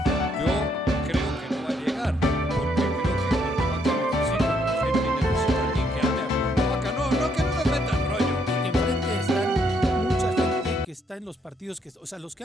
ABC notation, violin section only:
X:1
M:4/4
L:1/16
Q:1/4=111
K:Dmix
V:1 name="Violin section"
[Fda]2 z [Fda]2 z [Fda]2 [Fda]2 z6 | [dd']16 | [cc']16 | [dd']16 |
[ff']8- [ff']2 [ee']6 |]